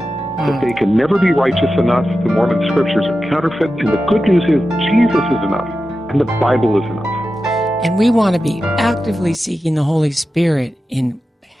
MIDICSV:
0, 0, Header, 1, 2, 480
1, 0, Start_track
1, 0, Tempo, 768246
1, 962, Time_signature, 6, 3, 24, 8
1, 1917, Tempo, 789474
1, 2397, Tempo, 839161
1, 3357, Tempo, 768246
1, 4797, Tempo, 803213
1, 5699, End_track
2, 0, Start_track
2, 0, Title_t, "Harp"
2, 0, Program_c, 0, 46
2, 0, Note_on_c, 0, 34, 66
2, 0, Note_on_c, 0, 46, 77
2, 0, Note_on_c, 0, 53, 56
2, 0, Note_on_c, 0, 55, 54
2, 0, Note_on_c, 0, 58, 69
2, 0, Note_on_c, 0, 61, 61
2, 0, Note_on_c, 0, 65, 66
2, 0, Note_on_c, 0, 67, 71
2, 0, Note_on_c, 0, 70, 78
2, 0, Note_on_c, 0, 73, 73
2, 0, Note_on_c, 0, 77, 109
2, 1, Note_on_c, 0, 81, 115
2, 106, Note_off_c, 0, 61, 0
2, 113, Note_on_c, 0, 61, 66
2, 228, Note_off_c, 0, 58, 0
2, 233, Note_off_c, 0, 70, 0
2, 233, Note_off_c, 0, 73, 0
2, 233, Note_on_c, 0, 58, 78
2, 237, Note_on_c, 0, 79, 100
2, 239, Note_on_c, 0, 70, 83
2, 242, Note_on_c, 0, 73, 74
2, 357, Note_off_c, 0, 61, 0
2, 364, Note_on_c, 0, 61, 79
2, 410, Note_off_c, 0, 81, 0
2, 464, Note_off_c, 0, 67, 0
2, 471, Note_on_c, 0, 67, 76
2, 577, Note_off_c, 0, 53, 0
2, 591, Note_off_c, 0, 61, 0
2, 599, Note_on_c, 0, 61, 69
2, 709, Note_off_c, 0, 58, 0
2, 710, Note_off_c, 0, 77, 0
2, 716, Note_on_c, 0, 58, 70
2, 718, Note_on_c, 0, 77, 112
2, 834, Note_on_c, 0, 53, 63
2, 945, Note_on_c, 0, 31, 75
2, 947, Note_on_c, 0, 43, 89
2, 951, Note_on_c, 0, 76, 123
2, 981, Note_off_c, 0, 61, 0
2, 982, Note_off_c, 0, 73, 0
2, 985, Note_off_c, 0, 34, 0
2, 989, Note_off_c, 0, 46, 0
2, 1070, Note_off_c, 0, 53, 0
2, 1078, Note_on_c, 0, 53, 65
2, 1179, Note_off_c, 0, 58, 0
2, 1187, Note_on_c, 0, 58, 71
2, 1317, Note_on_c, 0, 62, 69
2, 1418, Note_off_c, 0, 65, 0
2, 1426, Note_on_c, 0, 65, 79
2, 1432, Note_on_c, 0, 74, 111
2, 1551, Note_off_c, 0, 62, 0
2, 1558, Note_on_c, 0, 62, 79
2, 1672, Note_off_c, 0, 58, 0
2, 1672, Note_off_c, 0, 74, 0
2, 1675, Note_off_c, 0, 70, 0
2, 1678, Note_on_c, 0, 58, 78
2, 1679, Note_off_c, 0, 67, 0
2, 1681, Note_on_c, 0, 74, 122
2, 1683, Note_on_c, 0, 70, 93
2, 1687, Note_on_c, 0, 67, 90
2, 1767, Note_off_c, 0, 76, 0
2, 1789, Note_off_c, 0, 62, 0
2, 1796, Note_on_c, 0, 62, 79
2, 1894, Note_off_c, 0, 65, 0
2, 1901, Note_on_c, 0, 65, 79
2, 2017, Note_off_c, 0, 62, 0
2, 2025, Note_on_c, 0, 62, 72
2, 2074, Note_off_c, 0, 55, 0
2, 2148, Note_off_c, 0, 58, 0
2, 2155, Note_on_c, 0, 58, 70
2, 2273, Note_on_c, 0, 50, 65
2, 2390, Note_off_c, 0, 77, 0
2, 2397, Note_on_c, 0, 77, 115
2, 2398, Note_off_c, 0, 74, 0
2, 2401, Note_on_c, 0, 38, 89
2, 2407, Note_on_c, 0, 69, 92
2, 2407, Note_on_c, 0, 74, 99
2, 2408, Note_off_c, 0, 31, 0
2, 2410, Note_off_c, 0, 43, 0
2, 2414, Note_off_c, 0, 79, 0
2, 2415, Note_off_c, 0, 50, 0
2, 2416, Note_off_c, 0, 58, 0
2, 2418, Note_off_c, 0, 70, 0
2, 2420, Note_off_c, 0, 67, 0
2, 2507, Note_off_c, 0, 53, 0
2, 2513, Note_on_c, 0, 53, 62
2, 2629, Note_on_c, 0, 57, 74
2, 2754, Note_on_c, 0, 64, 77
2, 2872, Note_off_c, 0, 65, 0
2, 2879, Note_on_c, 0, 65, 82
2, 2882, Note_on_c, 0, 81, 125
2, 2988, Note_off_c, 0, 64, 0
2, 2995, Note_on_c, 0, 64, 71
2, 3103, Note_off_c, 0, 77, 0
2, 3105, Note_on_c, 0, 77, 109
2, 3109, Note_off_c, 0, 57, 0
2, 3115, Note_off_c, 0, 81, 0
2, 3116, Note_on_c, 0, 57, 86
2, 3122, Note_on_c, 0, 81, 100
2, 3136, Note_on_c, 0, 86, 127
2, 3219, Note_off_c, 0, 64, 0
2, 3226, Note_on_c, 0, 64, 87
2, 3325, Note_off_c, 0, 65, 0
2, 3331, Note_on_c, 0, 65, 75
2, 3451, Note_off_c, 0, 64, 0
2, 3459, Note_on_c, 0, 64, 67
2, 3572, Note_off_c, 0, 57, 0
2, 3579, Note_on_c, 0, 57, 70
2, 3708, Note_on_c, 0, 45, 66
2, 3814, Note_off_c, 0, 45, 0
2, 3817, Note_on_c, 0, 33, 87
2, 3823, Note_on_c, 0, 45, 80
2, 3824, Note_on_c, 0, 84, 123
2, 3828, Note_off_c, 0, 81, 0
2, 3830, Note_on_c, 0, 79, 94
2, 3835, Note_on_c, 0, 81, 101
2, 3844, Note_off_c, 0, 65, 0
2, 3853, Note_off_c, 0, 62, 0
2, 3854, Note_off_c, 0, 77, 0
2, 3855, Note_off_c, 0, 86, 0
2, 3857, Note_off_c, 0, 53, 0
2, 3861, Note_off_c, 0, 38, 0
2, 3862, Note_off_c, 0, 74, 0
2, 3939, Note_on_c, 0, 55, 67
2, 4049, Note_off_c, 0, 57, 0
2, 4056, Note_on_c, 0, 57, 70
2, 4179, Note_on_c, 0, 60, 70
2, 4300, Note_on_c, 0, 83, 127
2, 4306, Note_on_c, 0, 67, 72
2, 4413, Note_off_c, 0, 69, 0
2, 4420, Note_on_c, 0, 69, 71
2, 4536, Note_off_c, 0, 67, 0
2, 4539, Note_off_c, 0, 81, 0
2, 4542, Note_on_c, 0, 67, 80
2, 4548, Note_on_c, 0, 81, 127
2, 4554, Note_on_c, 0, 72, 107
2, 4558, Note_on_c, 0, 76, 93
2, 4646, Note_off_c, 0, 69, 0
2, 4654, Note_on_c, 0, 69, 85
2, 4776, Note_off_c, 0, 67, 0
2, 4784, Note_on_c, 0, 67, 66
2, 4894, Note_off_c, 0, 60, 0
2, 4901, Note_on_c, 0, 60, 73
2, 5008, Note_off_c, 0, 57, 0
2, 5015, Note_on_c, 0, 57, 70
2, 5131, Note_on_c, 0, 52, 60
2, 5255, Note_on_c, 0, 31, 77
2, 5262, Note_on_c, 0, 43, 88
2, 5267, Note_on_c, 0, 77, 122
2, 5269, Note_on_c, 0, 71, 79
2, 5272, Note_on_c, 0, 74, 89
2, 5281, Note_off_c, 0, 52, 0
2, 5282, Note_off_c, 0, 33, 0
2, 5282, Note_off_c, 0, 64, 0
2, 5283, Note_off_c, 0, 45, 0
2, 5284, Note_off_c, 0, 84, 0
2, 5285, Note_off_c, 0, 60, 0
2, 5291, Note_off_c, 0, 72, 0
2, 5292, Note_off_c, 0, 76, 0
2, 5378, Note_off_c, 0, 55, 0
2, 5385, Note_on_c, 0, 55, 56
2, 5504, Note_off_c, 0, 57, 0
2, 5511, Note_on_c, 0, 57, 61
2, 5626, Note_on_c, 0, 59, 60
2, 5699, Note_off_c, 0, 31, 0
2, 5699, Note_off_c, 0, 43, 0
2, 5699, Note_off_c, 0, 55, 0
2, 5699, Note_off_c, 0, 57, 0
2, 5699, Note_off_c, 0, 59, 0
2, 5699, Note_off_c, 0, 67, 0
2, 5699, Note_off_c, 0, 69, 0
2, 5699, Note_off_c, 0, 71, 0
2, 5699, Note_off_c, 0, 74, 0
2, 5699, Note_off_c, 0, 77, 0
2, 5699, Note_off_c, 0, 79, 0
2, 5699, Note_off_c, 0, 81, 0
2, 5699, Note_off_c, 0, 83, 0
2, 5699, End_track
0, 0, End_of_file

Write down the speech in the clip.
that hmm. they can never be righteous enough, the Mormon scriptures are counterfeit, and the good news is Jesus is enough, and the Bible is enough. and we want to be actively seeking the Holy Spirit in